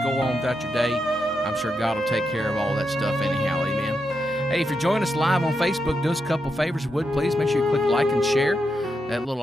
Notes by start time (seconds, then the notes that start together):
Already playing: D#2 A#2 A#3 C#4 F#4 F5
0.21 D#2 D#5
0.48 D#3
0.75 A3
1.03 C4
1.28 F4
1.54 C4
1.82 A3 C5
2.10 D#3
2.39 C#2 C#5
2.67 C#3
2.95 A#3
3.24 C#4
3.52 F4
3.81 C#4
4.09 A#3 C5
4.38 C#3
4.66 C#2 A#4
4.96 A#3
5.26 C#3
5.55 C#4
5.84 F4
6.14 C#4
6.42 A#3
6.71 C#3
7.00 D#2 G#4
7.30 A#2
7.60 A#3
7.91 C4
8.22 F#4
8.53 C4
8.84 A#3 F#4
9.15 A#2